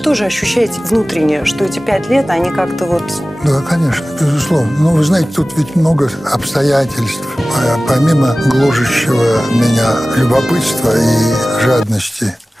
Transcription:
Already playing: tuba C2, trumpet section C5
0.16 french horn section F3 G#3 C4, snare
0.41 tuba F2, trumpet section A#4, concert bass drum
0.66 french horn section F3 G#3 C4, trumpet section G#4, snare
0.91 tuba C2, trumpet section G4, concert bass drum
1.15 french horn section F3 G#3 C4, snare
1.41 tuba C#2, trumpet section F4, concert bass drum
1.67 french horn section F3 G#3 C#4, snare
1.91 tuba G#1, trumpet section G#4, concert bass drum
2.16 french horn section F3 G#3 C#4, snare
2.26 trumpet section A#4
2.41 tuba C#2, trumpet section G#4, concert bass drum
2.66 french horn section F3 G#3 C#4, snare
2.91 tuba G#1, trumpet section D#4, concert bass drum
3.15 french horn section F3 G#3 C#4, snare
3.40 tuba F2, trumpet section F4, concert bass drum
3.66 french horn section D3 G#3 C4, snare
3.90 tuba F2, trumpet section D5, concert bass drum
4.14 french horn section D3 G#3 C4, snare
4.40 tuba G2, trumpet section C5, concert bass drum
4.64 french horn section D#3 G3 C4, snare
4.90 tuba G2, concert bass drum
5.14 french horn section F3 G3 B3, trumpet section B4, snare
5.37 tuba C2, trumpet section B4, concert bass drum
5.63 french horn section D#3 G3 C4, snare
5.88 tuba G1, euphonium G3, trumpet section C5, concert bass drum
6.13 french horn section D#3 G3 C4, snare
6.37 tuba C2, euphonium D4, concert bass drum, snare
6.63 french horn section D#3 G3 C4
6.86 tuba G1, euphonium C3, trumpet section C5, piccolo C6, concert bass drum, snare
7.12 french horn section D#3 G3 C4
7.36 tuba D#2, euphonium A#2, trombone section A#3, trumpet section A#4, piccolo A#5, concert bass drum, snare, crash
7.61 french horn section G3 C#4 A#4
7.85 tuba A#1, euphonium D#3, trumpet section D#5, piccolo D#6, concert bass drum, snare
8.11 french horn section G3 C#4 A#4
8.24 snare
8.35 tuba D#2, euphonium G3, trumpet section G5, piccolo G6, concert bass drum
8.60 euphonium F3, french horn section G3 C#4 A#4, trumpet section F5, piccolo F6, snare
8.85 tuba A#1, euphonium D#3, trombone section G3, trumpet section D#5, piccolo D#6, concert bass drum, snare
9.09 euphonium C#3, french horn section G3 C#4 A#4, trumpet section C#5, piccolo C#6
9.23 snare
9.33 tuba G#1, euphonium C3, trombone section G#3, trumpet section C5, piccolo C6, concert bass drum, snare, crash
9.58 euphonium D3, french horn section G#3 C4 C5, trumpet section D5, piccolo D6
9.84 tuba D#2, euphonium D#3, trombone section C4, trumpet section D#5, piccolo D#6, concert bass drum, snare
10.08 french horn section G#3 C4 C5
10.21 snare
10.33 tuba G#1, euphonium C3, trumpet section C5, piccolo C6, concert bass drum
10.57 french horn section G#3 C4 C5, snare
10.82 tuba D#2, trombone section D#4, concert bass drum, snare
11.07 french horn section G#3 C4 C5
11.21 snare
11.31 tuba G#1, euphonium D#3, french horn section G#3 C4 C5, trumpet section D#5, piccolo D#6, concert bass drum, snare, crash

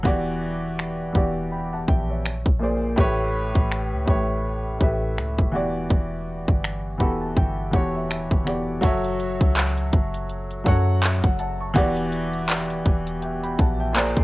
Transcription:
0.03 808-style bass E1, grand piano E3 B3 F#4 G4, kick
0.07 grand piano D5
0.79 finger snap
1.13 808-style bass E1, grand piano E3 B3 F#4 G4, kick
1.17 grand piano D5
1.52 grand piano G5 B5
1.73 grand piano F#5 A5
1.88 808-style bass A#1, grand piano E5 G5, kick
2.09 grand piano C#5 E5
2.26 finger snap
2.46 808-style bass A#1, kick
2.59 grand piano A#2 A#3 G#4 C5
2.64 grand piano D5
2.96 808-style bass A1, grand piano A2 A3 G4 B4, kick
3.00 grand piano C#5
3.56 808-style bass A1, kick
3.72 finger snap
3.92 808-style bass C#2
4.06 808-style bass A1, grand piano A2 A3 G4 B4, kick
4.10 grand piano C#5
4.79 808-style bass A1, grand piano A2 A3 G4 B4, kick
4.83 grand piano E5
5.17 808-style bass C#2, finger snap
5.38 808-style bass E1, kick
5.52 grand piano E3 B3 F#4 G4
5.56 grand piano D5
5.90 808-style bass E1, kick
6.48 808-style bass G1, kick
6.64 finger snap
6.98 808-style bass E1, grand piano E3 B3 F#4 G4 B5, kick
7.02 grand piano A4
7.21 grand piano A5
7.37 808-style bass G1, grand piano G5, kick
7.71 808-style bass E1, grand piano E3 B3 F#4 G4 F#5, kick
7.75 grand piano C#5
7.94 grand piano E5
8.10 grand piano E5, finger snap
8.31 808-style bass E1, kick
8.44 grand piano E3 B3 F#4 G4 D5, finger snap
8.48 grand piano D5
8.81 808-style bass F#1, grand piano F#3 F#4 A4 C#5, kick, closed hi-hat
8.85 grand piano E5
9.04 closed hi-hat
9.20 closed hi-hat
9.41 808-style bass C#2, kick, closed hi-hat
9.56 clap, closed hi-hat
9.77 closed hi-hat
9.93 808-style bass F#1, kick, closed hi-hat
10.14 closed hi-hat
10.29 closed hi-hat
10.51 closed hi-hat
10.64 808-style bass F#2, grand piano F#3 F#4 A4 C#5, kick, closed hi-hat
10.68 grand piano F#5
11.03 grand piano C#5 E5, clap, closed hi-hat
11.24 808-style bass F#1, grand piano F#5, kick, closed hi-hat
11.39 grand piano F#5 A5, closed hi-hat
11.60 grand piano A5 C#6
11.74 808-style bass E1, grand piano E3 B3 F#4 G4, kick, closed hi-hat
11.78 grand piano D5
11.97 closed hi-hat
12.12 closed hi-hat
12.34 closed hi-hat
12.49 clap, closed hi-hat
12.70 closed hi-hat
12.86 808-style bass E1, kick, closed hi-hat
13.07 closed hi-hat
13.22 grand piano E5 G5, closed hi-hat
13.43 grand piano G5 B5, closed hi-hat
13.58 808-style bass A#1, grand piano F#5 A5, kick, closed hi-hat
13.80 grand piano E5 G5
13.93 grand piano A#2 A#3 G#4 C5 A#5, clap, closed hi-hat
13.97 grand piano D5
14.17 808-style bass A#1, kick, closed hi-hat

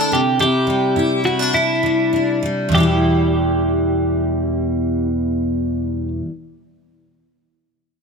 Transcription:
Already playing: steel-string acoustic guitar D3 A3 D4 E4, clean electric guitar A4
0.12 steel-string acoustic guitar C3, clean electric guitar G4
0.39 steel-string acoustic guitar C3 E4, clean electric guitar G4
0.67 steel-string acoustic guitar G3
0.96 steel-string acoustic guitar E4
1.24 steel-string acoustic guitar C4, clean electric guitar F#4
1.39 steel-string acoustic guitar D4
1.53 steel-string acoustic guitar E4, clean electric guitar E4
1.83 steel-string acoustic guitar G3
2.13 steel-string acoustic guitar D4
2.43 steel-string acoustic guitar G3
2.69 steel-string acoustic guitar E2 B2
2.75 steel-string acoustic guitar E3 G3, clean electric guitar G4
2.80 steel-string acoustic guitar E4

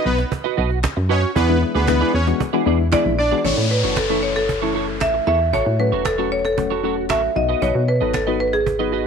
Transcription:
0.05 fm bass B1, supersaw synth B3 B4, muted clean electric guitar stroke
0.18 muted clean electric guitar stroke, cajon slap
0.31 muted clean electric guitar stroke, cajon bass
0.44 clean electric guitar F#4 B4 D#5, cajon slap
0.57 fm bass B1, clean electric guitar F#4 B4 D#5, cajon slap
0.70 muted clean electric guitar stroke, cajon slap
0.83 muted clean electric guitar stroke, cajon bass, cajon slap, clap
0.97 fm bass F#2, muted clean electric guitar stroke, cajon slap
1.09 supersaw synth C#4 C#5, clean electric guitar F#4 B4 D#5
1.23 muted clean electric guitar stroke, cajon slap
1.36 fm bass E2, supersaw synth B3 B4, clean electric guitar E4 G#4 D5, cajon bass
1.49 synth keys E3 G#3 B3 D4 E4, muted clean electric guitar stroke
1.62 muted clean electric guitar stroke, cajon slap
1.75 fm bass D2, supersaw synth B3 B4, clean electric guitar E4 G#4 D5, cajon slap
1.88 synth keys E3 G#3 B3 D4 E4, supersaw synth B3 B4, muted clean electric guitar stroke, cajon bass, cajon slap, clap
2.01 clean electric guitar E4 G#4 D5
2.14 fm bass E2, supersaw synth C#4 C#5, muted clean electric guitar stroke
2.27 synth keys E3 G#3 B3 D4 F#4, muted clean electric guitar stroke, cajon slap
2.40 muted clean electric guitar stroke, cajon bass
2.53 synth keys E3 G#3 B3 D4 F#4, clean electric guitar E4 G#4 D5, cajon slap
2.66 fm bass E2, synth keys E3 G#3 B3 D4 E4, clean electric guitar E4 G#4 D5, cajon slap
2.79 muted clean electric guitar stroke, cajon slap
2.92 synth keys E3 G#3 B3 D4 E4, clean electric guitar E4 G#4 D5, marimba D5, cajon bass, cajon slap, clap
3.05 fm bass A#1, muted clean electric guitar stroke, cajon slap
3.18 supersaw synth D4 D5, marimba D5, muted clean electric guitar stroke
3.31 synth keys E3 G#3 B3 D4 F#4, clean electric guitar E4 G#4 D5, cajon slap
3.38 marimba D5
3.44 fm bass A1, synth keys E3 A3 C#4 E4, clean electric guitar E4 A4 C#5, marimba C#5, cajon bass, downlifter
3.57 fm bass A2, muted clean electric guitar stroke
3.70 marimba B4, muted clean electric guitar stroke
3.83 fm bass F#1, synth keys E3 A3 C#4 F#4, clean electric guitar E4 A4 C#5
3.97 marimba A4, muted clean electric guitar stroke, cajon bass, cajon slap, clap
4.09 synth keys E3 A3 C#4 E4, clean electric guitar E4 A4 C#5
4.23 marimba C#5, muted clean electric guitar stroke
4.36 marimba A4, muted clean electric guitar stroke, cajon slap
4.49 muted clean electric guitar stroke, cajon bass
4.62 synth keys E3 A3 C#4 E4, clean electric guitar E4 A4 C#5
4.75 clean electric guitar E4 A4 C#5
4.88 muted clean electric guitar stroke
5.01 fm bass A1, marimba E5, muted clean electric guitar stroke, cajon bass, cajon slap, clap
5.14 muted clean electric guitar stroke
5.27 fm bass E2, clean electric guitar E4 A4 C#5, marimba E5
5.40 muted clean electric guitar stroke
5.53 fm bass A1, clean electric guitar F#4 A4 C#5, marimba C#5, cajon bass
5.66 fm bass A2, muted clean electric guitar stroke
5.79 synth keys F#3 A3 C#4 F#4, marimba B4, muted clean electric guitar stroke
5.92 fm bass E1, clean electric guitar F#4 A4 C#5
6.05 marimba A4, muted clean electric guitar stroke, cajon bass, cajon slap, clap
6.18 synth keys F#3 A3 C#4 F#4, clean electric guitar F#4 A4 C#5
6.31 marimba C#5, muted clean electric guitar stroke
6.45 marimba A4, muted clean electric guitar stroke, cajon slap
6.57 synth keys F#3 A3 C#4 F#4, muted clean electric guitar stroke, cajon bass
6.70 clean electric guitar F#4 A4 C#5
6.83 synth keys F#3 A3 C#4 F#4, clean electric guitar F#4 A4 C#5
6.96 muted clean electric guitar stroke
7.09 fm bass A1, clean electric guitar F#4 A4 C#5, marimba E5, cajon bass, cajon slap, clap
7.23 muted clean electric guitar stroke
7.36 fm bass B1, synth keys F#3 B3 D#4 F#4, marimba D#5, muted clean electric guitar stroke
7.49 clean electric guitar F#4 B4 D#5
7.62 fm bass B1, clean electric guitar F#4 B4 D#5, marimba C#5, cajon bass
7.75 fm bass B2, muted clean electric guitar stroke
7.88 marimba B4, muted clean electric guitar stroke
8.01 fm bass G#1, synth keys F#3 B3 D#4 A4, clean electric guitar F#4 B4 D#5
8.14 marimba A4, muted clean electric guitar stroke, cajon bass, cajon slap, clap
8.27 synth keys F#3 B3 D#4 F#4, clean electric guitar F#4 B4 D#5
8.40 marimba B4, muted clean electric guitar stroke
8.53 marimba G#4, muted clean electric guitar stroke, cajon slap
8.66 muted clean electric guitar stroke, cajon bass
8.79 synth keys F#3 B3 D#4 F#4, clean electric guitar F#4 B4 D#5
8.92 clean electric guitar F#4 B4 D#5

